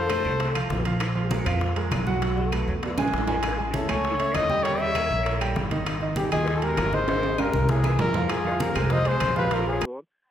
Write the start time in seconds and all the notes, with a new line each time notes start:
Already playing: F2 A4 C5
0.09 A3 A4 C5, high bongo, high conga, high timbale, claves
0.25 C2, high bongo, high conga
0.40 A3 A4 C5, high bongo, high conga, high timbale
0.55 F3 F4 F5, high bongo, high conga, high timbale, claves
0.70 A#1, high bongo, low bongo, high conga, low timbale
0.85 F3 F4 F5, high conga, high timbale
1.00 high bongo, high conga, high timbale, claves
1.15 F3 F4 F5, high conga
1.31 G#3 G#4 A#4, high bongo, high conga, high timbale
1.46 F2 F3 F4 F5, high conga, high timbale, claves
1.61 high bongo, high conga
1.76 G#3 G#4 A#4, high conga, high timbale
1.91 B1, high bongo, low bongo, high conga, high timbale, low timbale, claves
2.07 F#3 F#4 F#5, high conga
2.22 F#3 F#4 F#5, high bongo, high conga, high timbale
2.37 high bongo, high conga
2.52 A3 A4 B4, high bongo, high conga, high timbale, claves
2.68 E2, high bongo, high conga
2.83 B3 B4 D5, high bongo, high conga, high timbale
2.98 A#1 G#3 G#4 G#5, high bongo, high conga, high timbale, claves
3.08 high timbale
3.13 A1, high bongo, low bongo
3.18 low timbale
3.27 G#3 G#4 G#5, low conga, low timbale
3.43 high bongo, high conga, high timbale, claves
3.58 G#3 G#4 G#5, high conga
3.74 C#4 E4 A4 C#5 E5, high bongo, high conga, high timbale
3.89 C#2 A3 A4 C#5 G#5, high conga, high timbale, claves
4.04 high bongo, high conga
4.19 C#4 C#5 E5, high conga, high timbale
4.33 D#2 A4 D#5, high bongo, low bongo, high conga, high timbale, low timbale, claves
4.50 G3 G4 G5, high conga
4.63 G3 G4 A#4 C#5 G5, high bongo, high conga, high timbale
4.80 C#5 E5, high bongo, high conga
4.95 A#3 A#4 C#5, high bongo, high conga, high timbale, claves
5.11 A#1, high bongo, high conga
5.25 A#3 A#4 C#5, high bongo, high conga, high timbale
5.41 G3 G4 G5, high bongo, high conga, high timbale, claves
5.56 G#1, high bongo, low bongo, high conga
5.71 D#3 D#4 D#5, high conga, high timbale
5.86 high bongo, high conga, high timbale, claves
6.01 D#3 D#4 D#5, high conga
6.16 G3 D#4 G4 G#4, high bongo, high conga, high timbale
6.31 D#2 D#3 D#4 F4 G#4 D#5, high conga, high timbale, claves
6.47 high bongo, high conga
6.55 F4 A4
6.62 G#3 G4 A#4, high conga, high timbale
6.77 G#1, high bongo, low bongo, high conga, high timbale, low timbale, claves
6.93 D#3 D#4 G#4 C5 D#5, high conga
7.08 D#3 D#4 D#5, high bongo, high conga, high timbale
7.23 high bongo, high conga, high timbale
7.38 G#3 G4 A#4, high bongo, high conga, high timbale, claves
7.53 C2, high bongo, high conga, high timbale
7.69 G#3 E4 G#4 A#4, high bongo, high conga
7.84 E3 E4 E5, high bongo, high conga, low timbale, claves
7.99 F2 E4 A#4, high bongo, low bongo, low conga, low timbale
8.14 F3 F4 F5, low conga, low timbale
8.29 F4 G#4, high bongo, high conga, high timbale, claves
8.45 F3 F4 F5, high conga
8.60 G4 A#4, high bongo, high conga, high timbale
8.75 C2 G#3 G#4 C5, high conga, low conga, high timbale, claves
8.90 F3 F4 C5 D#5 F5, high bongo, high conga, low conga
9.05 G#3 G#4 C5, high conga, high timbale
9.20 A#1, high bongo, low bongo, high conga, high timbale, claves
9.35 F3 F4 G4 B4 F5, high conga
9.51 F3 F4 A#4 F5, high bongo, high conga, high timbale
9.66 F4 G#4, high bongo, high conga
9.81 G#3 G#4 A#4, high bongo, high conga, high timbale, claves